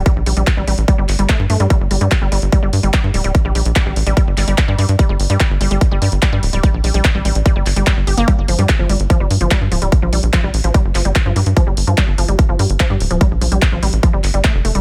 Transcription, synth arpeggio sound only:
\new Staff \with { instrumentName = "Synth arpeggio sound" } { \clef bass \time 4/4 \key g \minor \tempo 4 = 146 g16 r16 g16 g16 r16 g16 g16 r16 g16 g16 r16 g16 a16 r16 a16 g16 | g16 r16 g16 g16 r16 g16 g16 r16 g16 g16 r16 g16 g16 r16 g16 g16 | r16 g16 g16 r16 g16 g16 r16 g16 g16 r16 g16 g16 r16 g16 g16 r16 | g16 g16 r16 g16 g16 r16 g16 g16 r16 g16 g16 r16 g16 g16 r16 g16 |
g16 r16 g16 g16 r16 g16 g16 r16 g16 g16 r16 g16 g16 r16 g'16 bes16 | g16 r16 f16 g16 r16 f16 g16 r16 f16 g16 r16 f16 g16 r16 f16 g16 | r16 f16 g16 r16 f16 g16 r16 f16 g16 r16 f16 g16 r16 f16 g16 r16 | f16 g16 r16 f16 g16 r16 f16 g16 r16 f16 g16 r16 f16 g16 r16 f16 |
g16 r16 f16 g16 r16 f16 g16 r16 f16 g16 r16 g16 a16 r16 a16 g16 | }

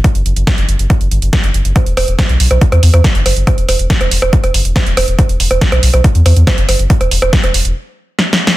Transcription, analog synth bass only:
\new Staff \with { instrumentName = "Analog synth bass" } { \clef bass \time 4/4 \tempo 4 = 140 r16 fis,,16 fis,,16 fis,,16 r16 fis,,16 fis,,16 fis,,16 r16 fis,,16 g,,16 fis,,16 r16 fis,,16 fis,,16 fis,,16 | r16 e,,16 e,,16 e,,16 r16 b,,16 b,,16 b,,16 r16 e,16 e,16 e,16 r16 fis,,16 fis,,16 fis,,16 | r16 e,,16 e,,16 e,,16 r16 e,,16 e,,16 e,,16 r16 e,,16 fis,,16 e,,16 r16 e,,16 e,,16 e,,16 | r16 e,,16 e,,16 e,,16 r16 b,,16 b,,16 b,,16 r16 e,16 e,16 e,16 r16 fis,,16 fis,,16 fis,,16 |
r16 e,,16 e,,16 e,,16 r16 e,,16 e,,16 e,,16 r2 | }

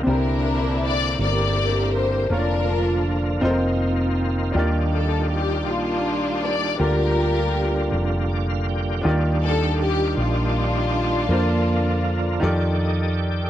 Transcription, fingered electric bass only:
\new Staff \with { instrumentName = "Fingered electric bass" } { \clef bass \time 6/8 \key bes \major \tempo 4. = 53 c,4. g,,4. | f,,4. f,,4. | ees,4. bes,,4. | d,4. f,,4. |
ees,4. bes,,4. | f,4. f,4. | }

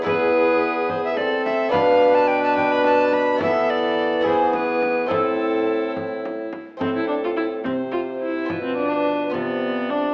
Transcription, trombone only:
\new Staff \with { instrumentName = "Trombone" } { \time 6/8 \key a \minor \tempo 4. = 71 b2 c'4 | d'2. | b4. b4. | c'2~ c'8 r8 |
c'4. c'4. | f4. f4. | }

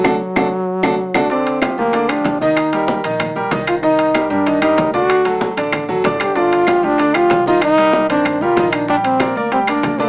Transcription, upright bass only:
\new Staff \with { instrumentName = "Upright bass" } { \clef bass \time 4/4 \key g \minor \tempo 4 = 190 d,8 r8 d,8 r4 d,8 r8 d,8 | r4. d,4. ees,4~ | ees,4. bes,,4 bes,,8 c,4~ | c,4. g,4. d,4~ |
d,4. a,,4. g,,4~ | g,,4. d,4. c,4~ | c,4. g,4 c,8 bes,,4~ | bes,,4. d,4. d,4 | }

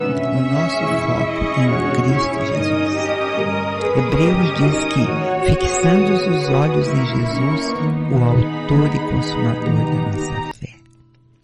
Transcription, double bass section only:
\new Staff \with { instrumentName = "Double bass section" } { \clef bass \time 3/4 \key gis \minor \tempo 4 = 70 e,,4 e,,4 e,,4 | g,,4 g,,4 g,,4 | gis,,4 gis,,4 cis,4 | dis,4 dis,4 dis,4 | }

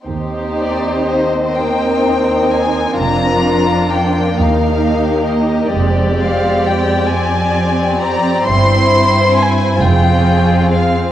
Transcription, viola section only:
\new Staff \with { instrumentName = "Viola section" } { \time 6/8 \key ees \major \tempo 4. = 44 << { ees'4. ees'4. | d'4. ees'4. | c'2.~ | c'4. c'4. | } \\ { c'2.~ | c'4. bes4. | aes4. c'4.~ | c'4. c'4. | } >> }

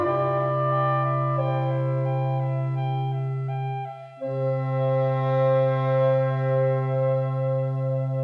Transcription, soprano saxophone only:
\new Staff \with { instrumentName = "Soprano saxophone" } { \time 3/4 \key c \major \tempo 4 = 44 g''16 e''16 g''16 e''16 g''16 e''16 g''16 e''16 g''16 e''16 g''16 e''16 | e''2. | }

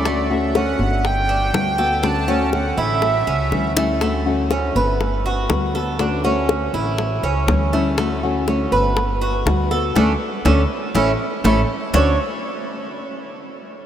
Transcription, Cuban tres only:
\new Staff \with { instrumentName = "Cuban tres" } { \time 4/4 \key d \major \tempo 4 = 121 a4 cis'8 r4 d'4 a'8 | d'8 cis'4 e'4 cis'4 a8 | a4 cis'8 b'4 fis'4 a'8 | d'8 cis'4 e'4 cis'4 a8 |
a4 cis'8 b'4 fis'4 a'8 | <a cis' d'>8 r8 <a cis' d'>8 r8 <a cis' e'>8 r8 <a cis' e'>8 r8 | <d' a' cis''>8 r2. r8 | }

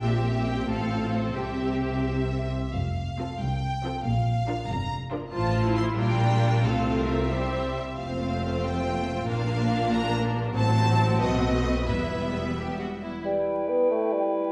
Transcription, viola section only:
\new Staff \with { instrumentName = "Viola section" } { \time 6/8 \key f \major \tempo 4. = 91 << { g'4. f'4. | g'2~ g'8 r8 | r4 c'8 r4 c'8 | r4 d'8 r4 d'8 |
f'8. e'8. d'4. | c'4. c'4 r8 | c'2. | d'2. |
\key e \minor c'2. | b2~ b8 r8 | r2. | } \\ { c'2.~ | c'2~ c'8 r8 | r4 f8 r4 f8 | r4 f8 r4 f8 |
f4. g4. | a4. g4 r8 | a2. | bes2. |
fis4. a4. | g2~ g8 r8 | r2. | } >> }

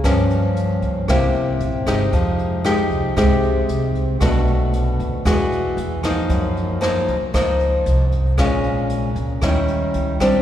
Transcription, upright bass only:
\new Staff \with { instrumentName = "Upright bass" } { \clef bass \time 4/4 \key f \dorian \tempo 4 = 115 g,4. des,8 c,8 c,8 bes,,8 g,,8 | f,4. c,8 c,4 c,4 | b,,4. d,8 e,4 e,4 | ges,4. des,8 des,4 c,4 |
bes,,4. des,8 ees,4 des,8 bes,,8 | }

